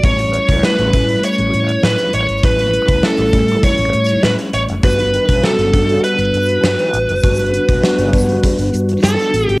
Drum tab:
HH |xxxx-xxxxxxx-xxx|xxxx-xxxxxxx-xxx|xxxx-xxxxxxx-xxx|xxxx-xxxxxxx-xxx|
SD |----o-------o---|----o-------o---|----o-------o---|----o-------o---|
BD |o--o--o---------|o--o--o-o-------|o--o--o---------|o--o--o-o-------|